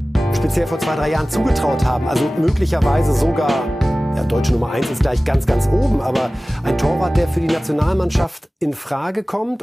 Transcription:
0.15 0.59 G1 loud
0.15 0.42 D3 loud
0.15 1.23 F3 loud
0.15 1.23 A#3 medium
0.15 0.42 A#3 loud
0.15 1.23 D4 medium
0.15 0.42 F4 loud
0.15 1.24 G4 loud
0.15 kick loud
0.15 closed hi-hat loud
0.49 closed hi-hat medium
0.49 tambourine soft
0.66 1.12 D3 medium
0.66 1.12 A#3 medium
0.66 1.12 G4 medium
0.82 snare loud
0.82 closed hi-hat medium
1.00 muted upright bass stroke soft
1.15 1.43 A#1 medium
1.15 closed hi-hat medium
1.15 tambourine medium
1.32 1.48 F3 loud
1.32 1.47 A#3 medium
1.32 1.47 D4 medium
1.32 1.48 G4 loud
1.48 2.05 D#2 loud
1.48 2.41 D#3 loud
1.48 2.41 A#3 medium
1.48 2.41 D4 medium
1.48 2.42 G4 loud
1.48 closed hi-hat medium
1.67 1.79 D#3 medium
1.67 1.79 D4 medium
1.67 1.79 G4 medium
1.82 kick medium
1.82 closed hi-hat medium
1.82 tambourine soft
1.99 2.12 F3 medium
1.99 2.12 D4 medium
1.99 2.12 F4 loud
2.15 2.41 A#2 loud
2.15 2.42 G3 loud
2.15 2.42 D#4 loud
2.15 snare loud
2.15 closed hi-hat loud
2.48 2.77 D2 medium
2.48 kick medium
2.48 closed hi-hat medium
2.48 tambourine medium
2.81 3.25 G1 loud
2.81 3.09 D3 loud
2.81 3.13 F3 medium
2.81 3.13 A#3 medium
2.81 3.09 A#3 loud
2.81 3.13 D4 medium
2.81 3.09 F4 loud
2.81 3.13 G4 loud
2.81 kick loud
2.81 closed hi-hat loud
3.15 3.45 F3 medium
3.15 3.46 A#3 medium
3.15 3.46 D4 medium
3.15 3.47 G4 loud
3.15 closed hi-hat medium
3.15 tambourine soft
3.33 3.79 D3 loud
3.33 3.79 A#3 medium
3.33 3.79 G4 loud
3.47 3.80 F3 loud
3.47 3.81 A#3 medium
3.47 3.81 D4 medium
3.47 3.82 G4 loud
3.47 snare loud
3.47 closed hi-hat medium
3.67 muted upright bass stroke soft
3.81 4.63 D2 loud
3.81 5.20 F3 loud
3.81 5.20 C4 medium
3.81 5.21 D4 medium
3.81 5.21 A4 loud
3.81 kick medium
3.81 closed hi-hat medium
3.81 tambourine medium
4.17 closed hi-hat medium
4.34 4.46 G3 medium
4.34 4.46 D#4 medium
4.34 4.46 G4 medium
4.48 kick medium
4.48 closed hi-hat medium
4.48 tambourine soft
4.67 4.94 D3 medium
4.67 4.94 C4 medium
4.67 4.94 F4 medium
4.82 snare loud
4.82 closed hi-hat loud
5.01 kick loud
5.14 5.43 D2 medium
5.14 closed hi-hat medium
5.14 tambourine medium
5.34 kick loud
5.48 5.92 G1 loud
5.48 6.56 F3 loud
5.48 6.57 A#3 medium
5.48 6.57 D4 medium
5.48 6.57 G4 loud
5.48 kick loud
5.48 closed hi-hat loud
5.82 closed hi-hat medium
5.82 tambourine soft
6.15 snare loud
6.15 closed hi-hat medium
6.34 muted upright bass stroke soft
6.48 6.77 A#1 medium
6.48 closed hi-hat medium
6.48 tambourine medium
6.66 6.81 F3 loud
6.66 6.80 A#3 medium
6.66 6.80 D4 medium
6.66 6.81 G4 loud
6.81 7.38 D#2 loud
6.81 7.74 D#3 loud
6.81 7.74 A#3 medium
6.81 7.75 D4 medium
6.81 7.75 G4 loud
6.81 closed hi-hat medium
7.15 kick medium
7.15 closed hi-hat medium
7.15 tambourine soft
7.49 snare loud
7.49 closed hi-hat loud
7.81 8.10 D2 medium
7.81 kick medium
7.81 closed hi-hat medium
7.81 tambourine medium
8.15 8.25 G1 loud
8.15 8.25 F3 medium
8.15 8.25 A#3 medium
8.15 8.25 D4 medium
8.15 8.25 G4 loud
8.15 kick loud
8.15 closed hi-hat loud

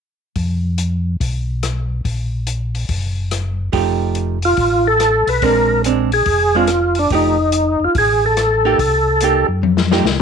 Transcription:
0.36 1.17 F2 medium
0.36 kick soft
0.36 open hi-hat soft
0.78 closed hi-hat soft
1.20 2.01 B1 medium
1.20 kick soft
1.20 open hi-hat soft
1.63 cross-stick soft
1.63 closed hi-hat soft
2.05 2.85 A#1 medium
2.05 kick soft
2.05 open hi-hat soft
2.47 closed hi-hat soft
2.75 open hi-hat soft
2.89 3.70 F#1 medium
2.89 kick soft
2.89 open hi-hat soft
3.31 cross-stick soft
3.31 closed hi-hat soft
3.72 4.54 F1 medium
3.72 4.37 F3 soft
3.72 4.37 A3 soft
3.72 4.38 D#4 soft
3.72 4.38 G4 medium
3.72 kick soft
3.72 open hi-hat soft
4.15 closed hi-hat soft
4.42 4.88 F4 medium
4.42 open hi-hat soft
4.57 5.23 A1 medium
4.57 kick soft
4.57 open hi-hat soft
4.87 5.30 A4 loud
5.00 cross-stick soft
5.00 closed hi-hat soft
5.27 5.41 B1 medium
5.27 5.43 B4 medium
5.27 open hi-hat soft
5.42 6.23 A#1 medium
5.42 5.83 G#3 soft
5.42 5.83 C4 soft
5.42 5.84 D4 soft
5.42 5.82 A#4 medium
5.42 kick soft
5.42 open hi-hat soft
5.84 6.10 G#3 soft
5.84 6.10 C4 medium
5.84 6.10 D4 medium
5.84 closed hi-hat soft
6.12 6.56 G#4 medium
6.12 open hi-hat soft
6.26 7.07 F1 medium
6.26 kick soft
6.26 open hi-hat soft
6.55 6.68 G#3 medium
6.55 6.68 C4 medium
6.55 6.69 D4 medium
6.55 6.99 F4 medium
6.67 cross-stick soft
6.67 closed hi-hat soft
6.95 7.11 D4 medium
6.95 open hi-hat soft
7.10 7.76 F1 medium
7.10 7.36 F3 soft
7.10 7.36 A3 soft
7.10 7.36 D#4 soft
7.10 7.36 G4 soft
7.10 kick soft
7.10 open hi-hat soft
7.15 7.84 D#4 medium
7.52 closed hi-hat soft
7.80 7.87 F1 soft
7.84 7.96 F4 medium
7.95 8.75 A1 medium
7.95 8.25 G#4 medium
7.95 kick soft
7.95 open hi-hat soft
8.26 9.47 A4 medium
8.37 cross-stick medium
8.37 closed hi-hat soft
8.65 8.78 A#3 medium
8.65 8.78 D#4 medium
8.65 8.79 G4 medium
8.78 9.44 C2 medium
8.78 kick soft
8.78 open hi-hat soft
9.21 9.47 A#3 soft
9.21 9.47 D#4 soft
9.21 9.47 G4 medium
9.21 closed hi-hat soft
9.48 9.62 F#2 medium
9.62 10.02 F2 medium
9.62 high tom soft
9.77 snare soft
9.92 10.05 F3 medium
9.92 10.05 A3 soft
9.92 10.05 D#4 medium
9.92 10.05 G4 medium
9.92 snare soft
10.04 10.21 C2 medium
10.04 snare soft

